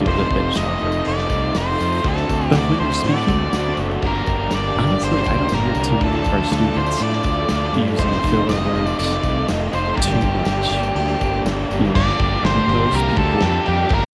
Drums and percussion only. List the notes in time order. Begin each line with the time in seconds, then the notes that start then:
0.06 kick, open hi-hat
0.16 tambourine
0.31 kick
0.53 snare, open hi-hat, tambourine
0.67 tambourine
0.79 tambourine
0.92 tambourine
1.05 open hi-hat
1.18 snare, tambourine
1.30 kick, tambourine
1.54 snare, open hi-hat, tambourine
1.80 tambourine
1.92 tambourine
2.04 kick, open hi-hat, tambourine
2.17 snare, tambourine
2.29 kick, tambourine
2.52 snare, open hi-hat, tambourine
2.92 tambourine
3.04 open hi-hat
3.16 snare, tambourine
3.28 kick, tambourine
3.53 snare, open hi-hat, tambourine
3.77 tambourine
3.91 tambourine
4.02 kick, crash
4.16 tambourine
4.26 kick, tambourine
4.50 snare, open hi-hat, tambourine
4.65 tambourine
4.76 tambourine
4.87 tambourine
5.02 open hi-hat
5.13 tambourine
5.24 kick, tambourine
5.49 snare, open hi-hat, tambourine
5.75 tambourine
5.87 tambourine
6.01 kick, open hi-hat
6.13 tambourine
6.24 kick, tambourine
6.50 snare, open hi-hat, tambourine
6.63 tambourine
6.74 tambourine
6.87 tambourine
7.00 open hi-hat
7.11 snare, tambourine
7.23 kick, tambourine
7.48 snare, open hi-hat, tambourine
7.74 tambourine
7.87 tambourine
7.98 kick, open hi-hat
8.12 snare, tambourine
8.24 kick, tambourine
8.49 snare, open hi-hat, tambourine
8.64 tambourine
8.75 tambourine
8.87 tambourine
8.99 open hi-hat
9.11 snare, tambourine
9.23 kick, tambourine
9.48 snare, open hi-hat, tambourine
9.73 tambourine
9.86 tambourine
9.97 kick, open hi-hat
10.09 snare, tambourine
10.21 kick, tambourine
10.45 snare, open hi-hat, tambourine
10.71 tambourine
10.83 tambourine
10.96 open hi-hat
11.08 tambourine
11.21 kick, tambourine
11.33 tambourine
11.46 snare, open hi-hat, tambourine
11.59 tambourine
11.71 tambourine
11.85 tambourine
11.95 kick, crash
12.09 snare
12.20 kick, crash
12.45 snare, crash
12.69 crash
12.93 crash
13.16 kick, crash
13.40 snare, crash
13.66 crash
13.89 kick, crash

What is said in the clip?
you a little bit sharper. But when you're speaking, honestly, I don't hear too many of our students using filler words too much. You know, most people